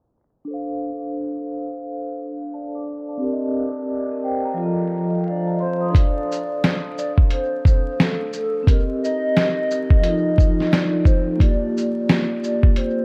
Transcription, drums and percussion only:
5.95 kick loud
5.95 closed hi-hat medium
6.32 shaker soft
6.64 snare loud
6.64 closed hi-hat medium
6.98 shaker soft
7.18 kick medium
7.30 closed hi-hat medium
7.65 kick medium
7.65 shaker soft
8.00 snare loud
8.00 closed hi-hat medium
8.33 shaker soft
8.67 kick loud
8.67 closed hi-hat medium
9.04 shaker soft
9.37 snare loud
9.37 closed hi-hat medium
9.71 shaker soft
9.90 kick medium
10.03 closed hi-hat medium
10.38 kick medium
10.38 shaker soft
10.60 snare soft
10.73 snare loud
10.73 closed hi-hat medium
11.05 kick medium
11.05 shaker soft
11.40 kick loud
11.40 closed hi-hat medium
11.77 shaker soft
12.09 snare loud
12.09 closed hi-hat medium
12.44 shaker soft
12.63 kick medium
12.76 closed hi-hat medium

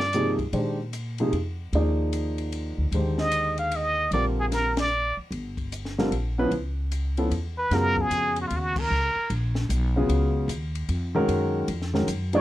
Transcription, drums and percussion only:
0.00 snare soft
0.13 hi-hat pedal medium
0.13 ride medium
0.39 kick soft
0.39 ride soft
0.53 ride medium
0.93 hi-hat pedal medium
0.93 ride medium
1.18 ride soft
1.33 ride medium
1.73 ride soft
2.13 hi-hat pedal soft
2.13 ride medium
2.38 ride soft
2.52 ride medium
2.92 ride medium
3.18 snare soft
3.32 hi-hat pedal soft
3.32 ride medium
3.58 ride soft
3.71 ride medium
4.12 ride medium
4.52 snare soft
4.52 hi-hat pedal medium
4.52 ride medium
4.77 snare medium
4.77 ride medium
5.32 ride medium
5.57 kick soft
5.57 ride soft
5.72 hi-hat pedal medium
5.72 ride medium
5.85 snare soft
5.99 snare soft
6.12 ride medium
6.51 ride soft
6.92 hi-hat pedal medium
6.92 ride medium
7.17 ride soft
7.31 ride medium
7.71 snare soft
7.71 ride medium
7.97 kick medium
8.11 hi-hat pedal medium
8.11 ride medium
8.36 ride medium
8.50 ride medium
8.76 kick medium
8.76 crash medium
9.30 ride medium
9.55 snare soft
9.70 hi-hat pedal medium
9.70 ride medium
10.09 ride medium
10.49 hi-hat pedal medium
10.49 ride medium
10.75 ride soft
10.89 ride medium
11.29 ride medium
11.68 ride medium
11.82 snare soft
11.95 snare soft
12.08 hi-hat pedal medium
12.08 ride medium
12.33 ride soft

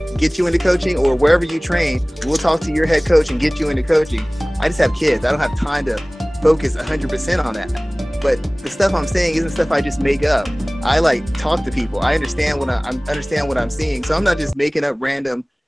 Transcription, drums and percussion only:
0.07 shaker medium
0.16 kick loud
0.30 shaker soft
0.38 open hi-hat medium
0.52 shaker medium
0.60 finger snap loud
0.74 shaker soft
0.82 open hi-hat medium
0.82 low bongo medium
0.97 shaker medium
1.05 finger snap medium
1.19 shaker soft
1.27 kick loud
1.27 open hi-hat medium
1.27 low bongo medium
1.41 shaker medium
1.49 finger snap loud
1.64 kick medium
1.64 shaker soft
1.72 open hi-hat medium
1.72 low bongo medium
1.86 shaker medium
1.95 kick loud
2.08 shaker soft
2.16 open hi-hat medium
2.31 shaker medium
2.39 finger snap loud
2.54 shaker soft
2.62 kick medium
2.62 open hi-hat medium
2.62 low bongo medium
2.76 shaker medium
2.84 low bongo medium
2.98 shaker soft
3.06 kick loud
3.06 open hi-hat medium
3.20 shaker medium
3.28 finger snap loud
3.43 low bongo medium
3.43 shaker soft
3.51 open hi-hat medium
3.65 shaker medium
3.74 kick loud
3.88 shaker soft
3.96 open hi-hat medium
4.10 shaker medium
4.18 finger snap loud
4.32 shaker soft
4.40 open hi-hat medium
4.40 low bongo medium
4.55 shaker medium
4.63 finger snap medium
4.77 shaker soft
4.85 kick loud
4.85 open hi-hat medium
4.85 low bongo medium
4.99 shaker medium
5.08 finger snap loud
5.22 kick medium
5.22 shaker soft
5.30 open hi-hat medium
5.30 low bongo medium
5.44 shaker medium
5.53 kick loud
5.67 shaker soft
5.75 open hi-hat medium
5.89 shaker medium
5.97 finger snap loud
6.12 shaker soft
6.20 kick medium
6.20 open hi-hat medium
6.20 low bongo medium
6.34 shaker medium
6.42 low bongo medium
6.57 shaker soft
6.65 kick loud
6.65 open hi-hat medium
6.79 shaker medium
6.87 finger snap loud
7.01 low bongo medium
7.01 shaker soft
7.09 open hi-hat medium
7.24 shaker medium
7.32 kick loud
7.46 shaker soft
7.54 open hi-hat medium
7.69 shaker medium
7.77 finger snap medium
7.91 shaker soft
7.99 open hi-hat medium
7.99 low bongo medium
8.13 shaker medium
8.22 finger snap medium
8.36 shaker soft
8.44 kick loud
8.44 open hi-hat medium
8.44 low bongo medium
8.58 shaker medium
8.66 finger snap loud
8.81 kick medium
8.81 shaker soft
8.89 open hi-hat medium
8.89 low bongo medium
9.03 shaker medium
9.11 kick loud
9.26 shaker soft
9.34 open hi-hat medium
9.48 shaker medium
9.56 finger snap loud
9.70 shaker soft
9.78 kick medium
9.78 open hi-hat medium
9.78 low bongo medium
9.92 shaker medium
10.01 low bongo medium
10.15 shaker soft
10.23 kick loud
10.23 open hi-hat medium
10.37 shaker medium
10.45 finger snap loud
10.60 low bongo medium
10.60 shaker soft
10.68 open hi-hat medium
10.82 shaker medium
10.90 kick loud
11.04 shaker soft
11.12 open hi-hat medium
11.27 shaker medium
11.35 finger snap loud
11.49 shaker soft
11.57 open hi-hat medium
11.57 low bongo medium
11.72 shaker medium
11.80 finger snap medium
11.94 shaker soft
12.02 kick loud
12.02 open hi-hat medium
12.02 low bongo medium
12.17 shaker medium
12.24 finger snap loud
12.39 kick medium
12.39 shaker soft
12.47 open hi-hat medium
12.47 low bongo medium
12.61 shaker medium
12.70 kick loud
12.84 shaker soft
12.92 open hi-hat medium
13.06 shaker medium
13.14 finger snap loud
13.28 shaker soft
13.36 kick medium
13.36 open hi-hat medium
13.36 low bongo medium
13.51 shaker medium
13.59 low bongo medium
13.73 shaker soft
13.81 kick loud
13.81 open hi-hat medium
13.95 shaker medium
14.03 finger snap loud
14.18 low bongo medium
14.18 shaker soft
14.26 open hi-hat medium
14.40 shaker medium
14.49 kick loud

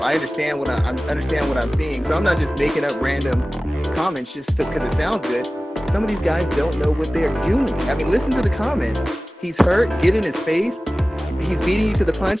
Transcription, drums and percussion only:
0.02 closed hi-hat medium
0.14 snare loud
0.34 closed hi-hat medium
0.66 closed hi-hat medium
0.78 kick loud
0.97 snare soft
0.97 closed hi-hat medium
1.29 closed hi-hat medium
1.41 snare loud
1.61 closed hi-hat soft
1.73 kick loud
1.93 closed hi-hat medium
2.37 kick medium
2.57 closed hi-hat medium
2.69 snare loud
2.89 closed hi-hat medium
3.21 closed hi-hat medium
3.33 kick loud
3.52 closed hi-hat soft
3.84 closed hi-hat medium
3.96 snare loud
4.16 closed hi-hat soft
4.48 kick loud
4.48 closed hi-hat medium
4.60 snare soft
4.92 kick loud
4.92 snare soft
5.12 closed hi-hat medium
5.24 snare loud
5.44 closed hi-hat medium
5.77 closed hi-hat medium
5.88 kick loud
6.08 snare soft
6.08 closed hi-hat soft
6.40 closed hi-hat medium
6.52 snare loud
6.72 closed hi-hat soft
6.84 kick loud
7.04 closed hi-hat medium
7.48 kick medium
7.68 closed hi-hat medium
7.80 snare loud
8.00 closed hi-hat medium
8.31 closed hi-hat medium
8.43 kick loud
8.63 closed hi-hat medium
8.95 closed hi-hat medium
9.07 snare loud
9.27 closed hi-hat soft
9.59 kick loud
9.59 closed hi-hat medium
9.71 snare soft
10.03 kick loud
10.03 snare soft
10.23 closed hi-hat medium
10.35 snare loud
10.55 closed hi-hat medium
10.86 closed hi-hat medium
10.99 kick loud
11.19 snare soft
11.19 closed hi-hat medium
11.62 snare loud
11.82 closed hi-hat soft
11.95 kick loud
12.14 closed hi-hat medium
12.26 snare medium

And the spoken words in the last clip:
I understand what I, I understand what I'm seeing. So I'm not just making up random comments just because it sounds good. Some of these guys don't know what they're doing. I mean, listen to the comments. He's hurt. Get in his face. He's beating you to the punch.